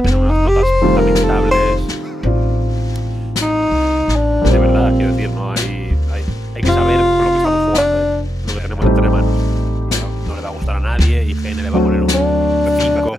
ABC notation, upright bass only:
X:1
M:4/4
L:1/8
Q:"Swing" 1/4=55
K:Fmix
V:1 name="Upright bass" clef=bass
F,,,3 z A,,,2- (3A,,, C,, A,,, | B,,,2- (3B,,, D,, A,,, F,,,4 | A,,,2- (3A,,, E,, C,, D,,4 |]